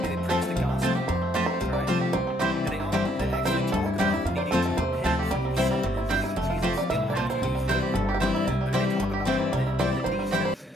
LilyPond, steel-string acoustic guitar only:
\new Staff \with { instrumentName = "Steel-string acoustic guitar" } { \time 4/4 \key c \major \tempo 4 = 228 << { r4 <f a c' f'>8 <c' f'>8 r4 <f a c' f'>8 <c' f'>8 | r4 <f a c' f'>4 r4 <f a c' f'>4 | r4 <e g c' e'>4 r4 <e g c' e'>8 <c' e'>8 | r4 <e g c' e'>4 r4 <e g c' e'>8 <c' e'>8 |
r4 <f a c' f'>4 r4 <f a c' f'>4 | r4 <e g c' e'>4 r2 | r4 <f a c' f'>8 <c' f'>8 r2 | r4 <e g c' e'>4 r4 <e g c' e'>4 |
r4 <e g c' e'>4 r4 <e g c' e'>4 | r4 <e g c' e'>8 <c' e'>8 r4 <e g c' e'>4 | } \\ { f,2 c2 | f,2 c2 | c2 g,2 | c2 g,2 |
f,2 c2 | c2 a,4 g,4 | f,2 a,4 bes,4 | c2 g,2 |
c2 g,2 | c2 g,2 | } >> }